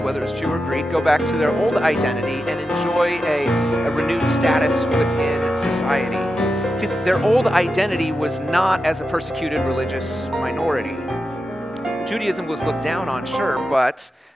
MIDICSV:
0, 0, Header, 1, 2, 480
1, 0, Start_track
1, 0, Tempo, 504626
1, 428, Time_signature, 6, 3, 24, 8
1, 3788, Tempo, 481928
1, 6188, Tempo, 509338
1, 7148, Tempo, 535714
1, 9548, Tempo, 506757
1, 11468, Tempo, 487409
1, 13075, End_track
2, 0, Start_track
2, 0, Title_t, "Grand piano"
2, 0, Program_c, 0, 0
2, 0, Control_c, 0, 64, 127
2, 0, Note_on_c, 0, 24, 82
2, 0, Note_on_c, 0, 36, 80
2, 0, Note_on_c, 0, 56, 112
2, 0, Note_on_c, 0, 58, 100
2, 0, Note_on_c, 0, 63, 64
2, 0, Note_on_c, 0, 68, 60
2, 0, Note_on_c, 0, 72, 68
2, 168, Note_off_c, 0, 63, 0
2, 170, Note_off_c, 0, 68, 0
2, 175, Note_off_c, 0, 72, 0
2, 194, Note_on_c, 0, 63, 66
2, 201, Note_on_c, 0, 68, 71
2, 205, Note_on_c, 0, 72, 71
2, 407, Note_off_c, 0, 63, 0
2, 411, Note_off_c, 0, 68, 0
2, 413, Note_off_c, 0, 72, 0
2, 418, Note_on_c, 0, 53, 97
2, 425, Note_off_c, 0, 56, 0
2, 435, Note_on_c, 0, 41, 84
2, 438, Note_on_c, 0, 29, 80
2, 447, Control_c, 0, 64, 0
2, 450, Note_off_c, 0, 36, 0
2, 453, Note_off_c, 0, 24, 0
2, 455, Note_off_c, 0, 58, 0
2, 622, Control_c, 0, 64, 127
2, 664, Note_off_c, 0, 41, 0
2, 666, Note_off_c, 0, 29, 0
2, 674, Note_on_c, 0, 65, 68
2, 680, Note_on_c, 0, 68, 70
2, 683, Note_on_c, 0, 72, 74
2, 887, Note_off_c, 0, 65, 0
2, 890, Note_off_c, 0, 68, 0
2, 892, Note_off_c, 0, 72, 0
2, 918, Note_on_c, 0, 65, 76
2, 920, Note_on_c, 0, 68, 75
2, 922, Note_on_c, 0, 72, 82
2, 1132, Note_off_c, 0, 65, 0
2, 1133, Note_off_c, 0, 68, 0
2, 1134, Note_off_c, 0, 72, 0
2, 1135, Note_on_c, 0, 58, 120
2, 1145, Note_off_c, 0, 53, 0
2, 1153, Note_on_c, 0, 29, 89
2, 1154, Note_on_c, 0, 41, 80
2, 1378, Note_on_c, 0, 56, 90
2, 1385, Note_off_c, 0, 58, 0
2, 1387, Note_off_c, 0, 29, 0
2, 1387, Note_off_c, 0, 41, 0
2, 1395, Note_on_c, 0, 65, 68
2, 1399, Note_on_c, 0, 68, 70
2, 1403, Note_on_c, 0, 72, 77
2, 1609, Note_off_c, 0, 65, 0
2, 1611, Note_off_c, 0, 68, 0
2, 1613, Note_off_c, 0, 72, 0
2, 1627, Note_on_c, 0, 65, 76
2, 1631, Note_on_c, 0, 68, 73
2, 1637, Note_on_c, 0, 72, 84
2, 1841, Note_off_c, 0, 65, 0
2, 1843, Note_off_c, 0, 68, 0
2, 1846, Note_off_c, 0, 72, 0
2, 1850, Note_on_c, 0, 55, 124
2, 1859, Note_off_c, 0, 56, 0
2, 1870, Note_on_c, 0, 32, 91
2, 1872, Note_on_c, 0, 44, 86
2, 1883, Control_c, 0, 64, 0
2, 2009, Control_c, 0, 64, 127
2, 2098, Note_off_c, 0, 32, 0
2, 2099, Note_off_c, 0, 44, 0
2, 2118, Note_on_c, 0, 72, 84
2, 2119, Note_on_c, 0, 65, 75
2, 2325, Note_off_c, 0, 65, 0
2, 2325, Note_off_c, 0, 72, 0
2, 2344, Note_on_c, 0, 65, 85
2, 2348, Note_on_c, 0, 72, 88
2, 2555, Note_off_c, 0, 65, 0
2, 2557, Note_off_c, 0, 72, 0
2, 2563, Note_on_c, 0, 53, 118
2, 2568, Note_off_c, 0, 55, 0
2, 2575, Note_on_c, 0, 32, 95
2, 2575, Note_on_c, 0, 44, 99
2, 2811, Note_off_c, 0, 32, 0
2, 2811, Note_off_c, 0, 44, 0
2, 2813, Note_on_c, 0, 65, 77
2, 2814, Note_on_c, 0, 72, 83
2, 3040, Note_off_c, 0, 65, 0
2, 3041, Note_off_c, 0, 72, 0
2, 3065, Note_on_c, 0, 65, 89
2, 3067, Note_on_c, 0, 72, 93
2, 3288, Note_off_c, 0, 65, 0
2, 3289, Note_off_c, 0, 72, 0
2, 3289, Note_on_c, 0, 58, 122
2, 3306, Note_on_c, 0, 34, 111
2, 3308, Note_off_c, 0, 53, 0
2, 3308, Note_on_c, 0, 22, 94
2, 3334, Control_c, 0, 64, 0
2, 3472, Control_c, 0, 64, 127
2, 3537, Note_on_c, 0, 65, 86
2, 3541, Note_on_c, 0, 70, 86
2, 3542, Note_off_c, 0, 34, 0
2, 3543, Note_off_c, 0, 22, 0
2, 3546, Note_on_c, 0, 73, 87
2, 3755, Note_off_c, 0, 65, 0
2, 3757, Note_off_c, 0, 70, 0
2, 3760, Note_off_c, 0, 73, 0
2, 3780, Note_on_c, 0, 65, 90
2, 3785, Note_on_c, 0, 70, 89
2, 3791, Note_on_c, 0, 73, 98
2, 4000, Note_off_c, 0, 65, 0
2, 4003, Note_off_c, 0, 70, 0
2, 4006, Note_off_c, 0, 73, 0
2, 4006, Note_on_c, 0, 61, 127
2, 4015, Note_off_c, 0, 58, 0
2, 4027, Note_on_c, 0, 34, 104
2, 4028, Note_on_c, 0, 22, 105
2, 4236, Note_on_c, 0, 60, 127
2, 4254, Note_on_c, 0, 65, 78
2, 4256, Note_off_c, 0, 61, 0
2, 4259, Note_off_c, 0, 22, 0
2, 4259, Note_off_c, 0, 34, 0
2, 4261, Note_on_c, 0, 70, 82
2, 4264, Note_on_c, 0, 73, 91
2, 4474, Note_off_c, 0, 65, 0
2, 4478, Note_off_c, 0, 70, 0
2, 4480, Note_off_c, 0, 73, 0
2, 4491, Note_on_c, 0, 65, 85
2, 4494, Note_on_c, 0, 70, 88
2, 4499, Note_on_c, 0, 73, 96
2, 4713, Note_off_c, 0, 65, 0
2, 4714, Note_off_c, 0, 70, 0
2, 4715, Note_on_c, 0, 58, 127
2, 4717, Note_off_c, 0, 73, 0
2, 4729, Note_off_c, 0, 60, 0
2, 4735, Note_on_c, 0, 34, 113
2, 4737, Note_on_c, 0, 22, 94
2, 4763, Control_c, 0, 64, 0
2, 4929, Control_c, 0, 64, 127
2, 4970, Note_off_c, 0, 34, 0
2, 4971, Note_off_c, 0, 22, 0
2, 4975, Note_on_c, 0, 66, 80
2, 4981, Note_on_c, 0, 70, 85
2, 4983, Note_on_c, 0, 73, 88
2, 5190, Note_off_c, 0, 66, 0
2, 5193, Note_off_c, 0, 70, 0
2, 5194, Note_off_c, 0, 73, 0
2, 5213, Note_on_c, 0, 66, 87
2, 5216, Note_on_c, 0, 70, 89
2, 5222, Note_on_c, 0, 73, 92
2, 5424, Note_on_c, 0, 54, 127
2, 5427, Note_off_c, 0, 66, 0
2, 5429, Note_off_c, 0, 70, 0
2, 5432, Note_off_c, 0, 73, 0
2, 5438, Note_off_c, 0, 58, 0
2, 5442, Note_on_c, 0, 22, 100
2, 5446, Note_on_c, 0, 34, 103
2, 5680, Note_off_c, 0, 22, 0
2, 5682, Note_off_c, 0, 34, 0
2, 5686, Note_on_c, 0, 66, 80
2, 5694, Note_on_c, 0, 73, 81
2, 5695, Note_on_c, 0, 70, 80
2, 5910, Note_off_c, 0, 66, 0
2, 5914, Note_off_c, 0, 73, 0
2, 5915, Note_off_c, 0, 70, 0
2, 5928, Note_on_c, 0, 66, 87
2, 5930, Note_on_c, 0, 70, 84
2, 5940, Note_on_c, 0, 73, 88
2, 6157, Note_off_c, 0, 66, 0
2, 6158, Note_off_c, 0, 70, 0
2, 6164, Note_off_c, 0, 73, 0
2, 6166, Note_on_c, 0, 55, 127
2, 6174, Note_off_c, 0, 54, 0
2, 6183, Note_on_c, 0, 24, 96
2, 6187, Note_on_c, 0, 36, 100
2, 6207, Control_c, 0, 64, 0
2, 6364, Control_c, 0, 64, 127
2, 6413, Note_on_c, 0, 64, 72
2, 6417, Note_off_c, 0, 24, 0
2, 6418, Note_on_c, 0, 70, 74
2, 6419, Note_off_c, 0, 36, 0
2, 6421, Note_on_c, 0, 72, 80
2, 6634, Note_off_c, 0, 64, 0
2, 6637, Note_off_c, 0, 70, 0
2, 6639, Note_off_c, 0, 72, 0
2, 6660, Note_on_c, 0, 64, 81
2, 6665, Note_on_c, 0, 72, 83
2, 6666, Note_on_c, 0, 70, 80
2, 6878, Note_off_c, 0, 64, 0
2, 6881, Note_off_c, 0, 70, 0
2, 6881, Note_off_c, 0, 72, 0
2, 6883, Note_on_c, 0, 58, 108
2, 6895, Note_off_c, 0, 55, 0
2, 6899, Note_on_c, 0, 25, 85
2, 6899, Note_on_c, 0, 37, 94
2, 6919, Control_c, 0, 64, 0
2, 7088, Control_c, 0, 64, 127
2, 7138, Note_off_c, 0, 25, 0
2, 7138, Note_off_c, 0, 37, 0
2, 7142, Note_on_c, 0, 65, 66
2, 7148, Note_on_c, 0, 68, 68
2, 7151, Note_on_c, 0, 77, 70
2, 7357, Note_off_c, 0, 65, 0
2, 7360, Note_off_c, 0, 68, 0
2, 7362, Note_off_c, 0, 77, 0
2, 7381, Note_on_c, 0, 65, 66
2, 7384, Note_on_c, 0, 68, 67
2, 7386, Note_on_c, 0, 77, 75
2, 7598, Note_off_c, 0, 65, 0
2, 7600, Note_off_c, 0, 68, 0
2, 7601, Note_off_c, 0, 77, 0
2, 7601, Note_on_c, 0, 60, 84
2, 7613, Note_off_c, 0, 58, 0
2, 7617, Note_on_c, 0, 24, 72
2, 7619, Note_on_c, 0, 36, 83
2, 7642, Control_c, 0, 64, 0
2, 7820, Control_c, 0, 64, 127
2, 7854, Note_off_c, 0, 24, 0
2, 7855, Note_off_c, 0, 36, 0
2, 7866, Note_on_c, 0, 67, 64
2, 7870, Note_on_c, 0, 72, 59
2, 7873, Note_on_c, 0, 76, 67
2, 8082, Note_off_c, 0, 67, 0
2, 8084, Note_off_c, 0, 72, 0
2, 8086, Note_off_c, 0, 76, 0
2, 8102, Note_on_c, 0, 67, 65
2, 8104, Note_on_c, 0, 72, 66
2, 8106, Note_on_c, 0, 76, 74
2, 8320, Note_off_c, 0, 67, 0
2, 8321, Note_off_c, 0, 72, 0
2, 8322, Note_off_c, 0, 76, 0
2, 8341, Note_on_c, 0, 36, 72
2, 8345, Note_on_c, 0, 24, 72
2, 8580, Note_off_c, 0, 36, 0
2, 8582, Note_off_c, 0, 24, 0
2, 8597, Note_on_c, 0, 72, 55
2, 8598, Note_on_c, 0, 67, 59
2, 8602, Note_on_c, 0, 76, 62
2, 8817, Note_off_c, 0, 72, 0
2, 8818, Note_off_c, 0, 67, 0
2, 8820, Note_off_c, 0, 76, 0
2, 8827, Note_off_c, 0, 60, 0
2, 8840, Note_on_c, 0, 67, 62
2, 8842, Note_on_c, 0, 72, 61
2, 8846, Note_on_c, 0, 76, 68
2, 9059, Note_off_c, 0, 67, 0
2, 9060, Note_off_c, 0, 72, 0
2, 9062, Note_off_c, 0, 76, 0
2, 9068, Note_on_c, 0, 77, 94
2, 9076, Note_on_c, 0, 65, 71
2, 9078, Note_on_c, 0, 29, 74
2, 9078, Note_on_c, 0, 72, 68
2, 9085, Note_on_c, 0, 41, 81
2, 9098, Control_c, 0, 64, 0
2, 9200, Note_on_c, 0, 60, 65
2, 9254, Control_c, 0, 64, 127
2, 9327, Note_on_c, 0, 56, 63
2, 9387, Note_off_c, 0, 60, 0
2, 9436, Note_on_c, 0, 55, 60
2, 9507, Note_off_c, 0, 56, 0
2, 9550, Note_off_c, 0, 55, 0
2, 9559, Note_on_c, 0, 56, 73
2, 9680, Note_on_c, 0, 60, 67
2, 9747, Note_off_c, 0, 56, 0
2, 9749, Note_off_c, 0, 65, 0
2, 9750, Note_off_c, 0, 72, 0
2, 9772, Note_off_c, 0, 77, 0
2, 9773, Note_on_c, 0, 82, 105
2, 9786, Note_on_c, 0, 70, 78
2, 9786, Note_on_c, 0, 77, 77
2, 9797, Note_on_c, 0, 56, 72
2, 9867, Note_off_c, 0, 60, 0
2, 9913, Note_on_c, 0, 65, 65
2, 9986, Note_off_c, 0, 56, 0
2, 10011, Note_off_c, 0, 70, 0
2, 10011, Note_off_c, 0, 77, 0
2, 10018, Note_on_c, 0, 80, 75
2, 10021, Note_off_c, 0, 82, 0
2, 10027, Note_on_c, 0, 77, 55
2, 10029, Note_on_c, 0, 68, 61
2, 10037, Note_on_c, 0, 60, 63
2, 10103, Note_off_c, 0, 65, 0
2, 10154, Note_on_c, 0, 61, 60
2, 10224, Note_off_c, 0, 60, 0
2, 10262, Note_on_c, 0, 60, 72
2, 10270, Note_off_c, 0, 61, 0
2, 10385, Note_on_c, 0, 65, 71
2, 10456, Note_off_c, 0, 60, 0
2, 10466, Note_off_c, 0, 29, 0
2, 10469, Note_off_c, 0, 41, 0
2, 10471, Note_off_c, 0, 77, 0
2, 10472, Note_off_c, 0, 68, 0
2, 10488, Note_on_c, 0, 79, 93
2, 10500, Note_off_c, 0, 80, 0
2, 10502, Note_on_c, 0, 67, 76
2, 10504, Note_on_c, 0, 34, 84
2, 10505, Note_off_c, 0, 65, 0
2, 10522, Control_c, 0, 64, 0
2, 10621, Note_on_c, 0, 61, 62
2, 10661, Control_c, 0, 64, 127
2, 10744, Note_on_c, 0, 58, 61
2, 10815, Note_off_c, 0, 61, 0
2, 10868, Note_on_c, 0, 56, 64
2, 10937, Note_off_c, 0, 58, 0
2, 10988, Note_off_c, 0, 56, 0
2, 10990, Note_on_c, 0, 58, 71
2, 11105, Note_on_c, 0, 61, 69
2, 11183, Note_off_c, 0, 58, 0
2, 11190, Note_off_c, 0, 67, 0
2, 11213, Note_on_c, 0, 77, 102
2, 11221, Note_off_c, 0, 79, 0
2, 11221, Note_on_c, 0, 73, 76
2, 11225, Note_on_c, 0, 65, 75
2, 11229, Note_on_c, 0, 58, 72
2, 11300, Note_off_c, 0, 61, 0
2, 11343, Note_off_c, 0, 65, 0
2, 11357, Note_on_c, 0, 65, 68
2, 11421, Note_off_c, 0, 58, 0
2, 11480, Note_on_c, 0, 61, 66
2, 11546, Note_off_c, 0, 65, 0
2, 11600, Note_on_c, 0, 63, 59
2, 11669, Note_off_c, 0, 61, 0
2, 11716, Note_off_c, 0, 63, 0
2, 11724, Note_on_c, 0, 61, 72
2, 11839, Note_on_c, 0, 65, 70
2, 11907, Note_off_c, 0, 73, 0
2, 11909, Note_off_c, 0, 61, 0
2, 11911, Note_off_c, 0, 34, 0
2, 11943, Note_off_c, 0, 77, 0
2, 11945, Note_on_c, 0, 79, 94
2, 11954, Note_on_c, 0, 67, 73
2, 11955, Note_off_c, 0, 65, 0
2, 11958, Note_on_c, 0, 76, 75
2, 11963, Note_on_c, 0, 34, 85
2, 11970, Control_c, 0, 64, 0
2, 12077, Note_on_c, 0, 60, 68
2, 12103, Control_c, 0, 64, 127
2, 12192, Note_on_c, 0, 55, 67
2, 12267, Note_off_c, 0, 60, 0
2, 12316, Note_on_c, 0, 53, 62
2, 12384, Note_off_c, 0, 55, 0
2, 12430, Note_on_c, 0, 55, 68
2, 12434, Note_off_c, 0, 53, 0
2, 12562, Note_on_c, 0, 60, 72
2, 12623, Note_off_c, 0, 55, 0
2, 12634, Note_off_c, 0, 67, 0
2, 12636, Note_off_c, 0, 76, 0
2, 12658, Note_off_c, 0, 79, 0
2, 12659, Note_on_c, 0, 84, 102
2, 12672, Note_on_c, 0, 72, 75
2, 12673, Note_on_c, 0, 79, 81
2, 12676, Note_on_c, 0, 55, 69
2, 12749, Note_off_c, 0, 60, 0
2, 12804, Note_on_c, 0, 64, 68
2, 12865, Note_off_c, 0, 55, 0
2, 12894, Note_off_c, 0, 72, 0
2, 12894, Note_off_c, 0, 79, 0
2, 12898, Note_on_c, 0, 82, 96
2, 12904, Note_off_c, 0, 84, 0
2, 12911, Note_on_c, 0, 70, 70
2, 12915, Note_on_c, 0, 79, 75
2, 12920, Note_on_c, 0, 60, 67
2, 12988, Note_off_c, 0, 64, 0
2, 13032, Note_on_c, 0, 61, 64
2, 13075, Note_off_c, 0, 34, 0
2, 13075, Note_off_c, 0, 60, 0
2, 13075, Note_off_c, 0, 61, 0
2, 13075, Note_off_c, 0, 70, 0
2, 13075, Note_off_c, 0, 79, 0
2, 13075, Note_off_c, 0, 82, 0
2, 13075, End_track
0, 0, End_of_file